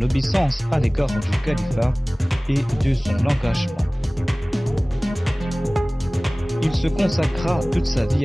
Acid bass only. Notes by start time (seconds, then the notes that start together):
0.10 F2
0.23 F2
0.35 C3
0.59 A#2
0.73 D#3
0.84 D#2
0.97 D#3
1.09 G#3
1.22 F2
1.33 C3
1.46 F3
1.71 D#3
1.82 F2
2.07 F2
2.20 F2
2.32 C3
2.56 A#2
2.69 D#3
2.81 D#2
2.94 D#3
3.05 G#3
3.19 F2
3.30 C3
3.43 F3
3.68 D#3
3.79 F2
4.04 F2
4.17 F2
4.28 C3
4.41 F2
4.53 A#2
4.66 D#3
4.77 D#2
4.91 D#3
5.02 G#3
5.15 F2
5.27 C3
5.40 F3
5.64 D#3
5.76 F2
6.00 F2
6.13 F2
6.25 C3
6.38 F2
6.50 A#2
6.63 D#3
6.74 D#2
6.87 D#3
6.99 G#3
7.12 F2
7.23 C3
7.36 F3
7.61 D#3
7.73 F2
7.97 F2
8.10 F2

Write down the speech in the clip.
obéissance à l'égard du califat et de son engagement. Il se consacra toute sa vie